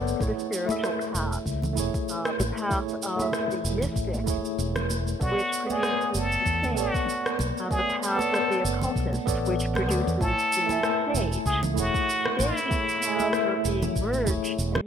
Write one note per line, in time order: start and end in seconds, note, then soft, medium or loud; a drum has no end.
0.00 0.13 F#1 medium
0.00 0.23 B3 loud
0.00 0.22 A4 medium
0.00 0.22 C#5 medium
0.00 0.22 D5 loud
0.08 shaker soft
0.19 0.32 A1 medium
0.19 0.65 A3 medium
0.19 0.65 E4 medium
0.19 0.66 G#4 medium
0.19 0.66 C#5 medium
0.19 kick loud
0.19 shaker soft
0.39 shaker soft
0.53 shaker medium
0.66 1.72 A3 loud
0.66 1.73 E4 medium
0.66 1.74 G#4 medium
0.66 high conga medium
0.70 1.75 E5 loud
0.70 shaker soft
0.84 cross-stick medium
0.84 shaker soft
1.01 shaker soft
1.15 1.36 E1 medium
1.15 shaker medium
1.33 shaker soft
1.46 1.79 C#2 medium
1.46 kick medium
1.46 shaker soft
1.62 high conga medium
1.62 low conga medium
1.62 shaker soft
1.73 2.66 A3 medium
1.73 2.67 E4 medium
1.73 2.68 G#4 medium
1.73 shaker medium
1.78 1.88 E1 medium
1.78 2.69 C#5 medium
1.94 kick loud
1.94 shaker soft
2.09 shaker soft
2.25 cross-stick medium
2.25 shaker soft
2.40 2.51 A1 loud
2.40 high conga medium
2.40 shaker medium
2.57 shaker soft
2.69 3.14 A3 medium
2.69 3.15 E4 medium
2.69 3.15 G#4 medium
2.69 3.16 C#5 loud
2.69 kick loud
2.69 shaker soft
2.89 shaker soft
3.02 shaker medium
3.16 4.22 A3 medium
3.16 4.23 E4 medium
3.16 high conga medium
3.16 shaker soft
3.20 4.24 G#4 medium
3.20 4.25 E5 loud
3.33 cross-stick medium
3.33 shaker soft
3.51 shaker soft
3.64 3.86 E1 medium
3.64 shaker medium
3.82 low conga medium
3.82 shaker soft
3.96 4.27 A1 medium
3.96 kick medium
3.96 shaker soft
4.14 high conga medium
4.14 shaker soft
4.24 4.38 E1 medium
4.24 5.16 A3 medium
4.24 5.17 E4 medium
4.24 kick loud
4.24 shaker medium
4.28 5.18 G#4 medium
4.28 5.19 C#5 medium
4.45 shaker soft
4.59 5.13 E1 medium
4.59 shaker soft
4.76 cross-stick medium
4.76 low conga medium
4.76 shaker soft
4.90 high conga medium
4.90 shaker medium
5.07 shaker soft
5.20 5.32 B1 loud
5.20 5.65 B3 medium
5.20 5.73 F#4 loud
5.20 5.65 A4 medium
5.20 5.65 C#5 medium
5.20 5.66 D5 loud
5.20 kick loud
5.20 shaker soft
5.39 shaker soft
5.53 shaker medium
5.67 6.73 A3 medium
5.67 6.72 B3 medium
5.67 high conga medium
5.67 shaker soft
5.71 6.18 G#4 loud
5.71 6.74 C#5 medium
5.71 6.75 D5 loud
5.83 cross-stick medium
5.83 shaker soft
6.01 shaker soft
6.15 6.36 F#1 medium
6.15 6.79 A4 loud
6.15 shaker medium
6.32 shaker soft
6.46 6.78 E2 medium
6.46 kick medium
6.46 shaker soft
6.64 high conga medium
6.64 low conga medium
6.64 shaker soft
6.74 6.88 A1 loud
6.74 7.66 B3 medium
6.74 7.40 F#4 medium
6.74 7.67 A4 medium
6.74 7.68 C#5 medium
6.74 shaker medium
6.80 7.69 D5 medium
6.94 kick loud
6.94 shaker soft
7.09 shaker soft
7.26 cross-stick medium
7.26 shaker soft
7.39 7.51 B1 loud
7.39 high conga medium
7.39 shaker medium
7.57 shaker soft
7.69 8.15 A3 medium
7.69 8.14 B3 medium
7.69 8.04 G#4 loud
7.69 8.15 C#5 medium
7.69 8.16 D5 loud
7.69 kick loud
7.69 shaker soft
7.89 shaker soft
8.03 8.65 A4 loud
8.03 shaker medium
8.16 9.22 B3 loud
8.16 9.23 A4 medium
8.16 9.24 C#5 medium
8.16 high conga medium
8.21 9.25 D5 loud
8.21 shaker soft
8.34 cross-stick medium
8.34 shaker soft
8.52 shaker soft
8.65 8.86 F#1 medium
8.65 shaker medium
8.81 low conga medium
8.81 shaker soft
8.96 9.17 B1 medium
8.96 kick medium
8.96 shaker soft
9.13 high conga medium
9.13 shaker soft
9.26 9.90 A1 loud
9.26 9.85 B3 loud
9.26 9.86 A4 medium
9.26 9.87 C#5 medium
9.26 9.87 D5 loud
9.26 kick medium
9.26 shaker medium
9.46 shaker soft
9.60 shaker soft
9.75 cross-stick medium
9.75 low conga medium
9.75 shaker soft
9.88 10.01 D2 medium
9.88 10.16 B3 medium
9.88 10.17 A4 medium
9.88 10.18 C#5 medium
9.88 10.18 D5 medium
9.88 high conga medium
9.88 shaker medium
10.07 10.16 E2 loud
10.07 shaker soft
10.20 10.32 A1 loud
10.20 10.65 A3 medium
10.20 10.65 E4 medium
10.20 11.11 A4 loud
10.20 10.66 C#5 medium
10.20 10.66 G#5 medium
10.20 kick loud
10.20 shaker soft
10.39 shaker soft
10.53 shaker medium
10.66 11.72 A3 medium
10.66 11.73 E4 medium
10.66 11.74 G#5 medium
10.66 high conga loud
10.66 shaker soft
10.72 11.75 E5 loud
10.83 cross-stick medium
10.83 shaker soft
11.14 11.36 E1 medium
11.14 shaker medium
11.32 shaker soft
11.46 11.79 C#2 medium
11.46 11.60 G#4 loud
11.46 kick medium
11.46 shaker soft
11.63 high conga medium
11.63 low conga medium
11.63 shaker soft
11.74 11.88 E1 medium
11.74 12.66 A3 medium
11.74 12.67 E4 medium
11.74 12.68 G#4 medium
11.74 shaker medium
11.79 12.43 F#4 loud
11.79 12.69 C#5 medium
11.94 kick loud
11.94 shaker soft
12.09 shaker soft
12.26 cross-stick medium
12.39 12.51 A1 loud
12.39 13.66 E4 medium
12.39 high conga medium
12.39 shaker medium
12.57 shaker soft
12.69 13.14 A3 medium
12.69 13.15 E4 medium
12.69 13.15 G#4 medium
12.69 13.16 C#5 loud
12.69 kick loud
12.69 shaker soft
12.89 shaker soft
13.02 shaker medium
13.16 14.22 A3 loud
13.16 14.23 E4 medium
13.16 14.24 G#4 medium
13.16 high conga medium
13.16 shaker soft
13.22 14.25 E5 loud
13.33 cross-stick medium
13.33 shaker soft
13.65 13.86 E1 medium
13.65 shaker medium
13.82 low conga loud
13.82 shaker soft
13.96 14.27 A1 medium
13.96 kick medium
13.96 shaker soft
14.14 high conga medium
14.14 shaker soft
14.24 14.38 E1 loud
14.24 14.81 A3 medium
14.24 14.81 E4 medium
14.24 14.81 G#4 medium
14.24 kick loud
14.24 shaker medium
14.30 14.81 C#5 loud
14.44 shaker soft
14.59 14.81 E1 medium
14.59 shaker soft
14.75 cross-stick medium
14.75 low conga medium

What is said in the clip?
to the spiritual path. Uh, the path of the mystic, which produces the saint, and the path of the occultist, which produces the sage. Today, these paths are being merged, and